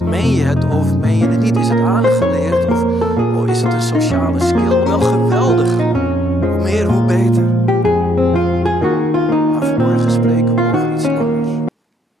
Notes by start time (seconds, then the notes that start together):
Already playing: F2 F3 D#4 A4
0.07 A3
0.23 C3
0.56 D#4
0.71 F#2
1.04 A2
1.21 A#2 A#3 C#4 F4
1.56 G#4
1.70 A#3 A#4
2.04 C5
2.20 F2 C#5
2.52 C5
2.68 A#3 A#4
3.01 A4
3.17 A#2 G#4
3.49 F#4
3.63 A#3 F4
3.95 D#4
4.10 F2 C#4
4.41 F4
4.55 A#3 G#4
4.71 C5
4.86 C#4 A#4
5.01 A#2 G#4
5.32 F#4
5.47 F3 F4
5.79 D#4
5.93 F2 C#4
6.42 F3 G#3
6.73 G#3
6.89 A#2 F4
7.37 F3
7.68 G4
7.84 F2 G#4
8.17 C4
8.34 F3 F4
8.65 G#4
8.81 D#3 A#3 D#4 F#4
9.14 F4
9.29 A#3 D#4
9.62 C#4
9.77 A#2 C4
10.08 A#3
10.24 A#3
10.58 F4
10.73 D#3 F#4
11.04 C#4
11.20 A#3